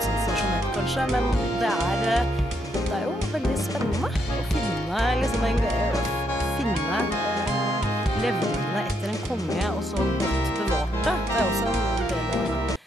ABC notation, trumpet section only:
X:1
M:4/4
L:1/8
Q:"Swing" 1/4=169
K:Fm
V:1 name="Trumpet section"
[Aefb] [Fcea]2 [EAcg] [EAcf] [CFAe] [EAcg] [DABf]- | [DABf]6- [DABf] z | z8 | [B,FAd] [DABf]2 z [EAcg] [FBda]2 [Adfb]- |
[Adfb] [FBda]2 [FBda]2 [Adfb] [Bfad']2 | [Fcea]2 [Aefc']2 [Fcea] [Fceg]2 [EAcf] | [Fcea]2 z6 | [B,=EGc] [CGB=e]3 [EBcg] [EBca]2 [Gceb]- |
[Gc=eb] [=EBcg]2 [DGBf] [CGBe]2 [CGBe]2 |]